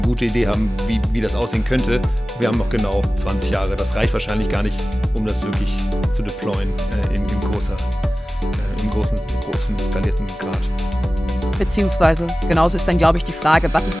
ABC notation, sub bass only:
X:1
M:4/4
L:1/16
Q:"Swing 16ths" 1/4=120
K:Em
V:1 name="Sub bass" clef=bass
E,,,4 z E,,,2 B,,,2 E,,, B,,, z2 E,,,3 | E,,, z4 E,,,2 B,,,4 B,,,3 B,,, E,,,- | E,,,4 z E,,,2 B,,,2 E,,, B,,, z2 E,,,3 | E,,, z4 E,,,2 B,,,4 B,,,3 B,,, E,,,- |
E,,,4 z E,,,2 B,,,2 E,,, B,,, z2 E,,,3 | E,,, z4 E,,,2 B,,,4 B,,,3 B,,, E,,,- | E,,,4 z E,,,2 B,,,2 z4 z E,,, z |]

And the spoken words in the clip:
gute Idee haben, wie, wie das aussehen könnte, wir haben noch genau 20 Jahre. Das reicht wahrscheinlich gar nicht, um das wirklich zu deployen äh, in, in großer, äh, im großen, großen skalierten Grad. Beziehungsweise, genauso ist dann, glaube ich, die Frage, was ist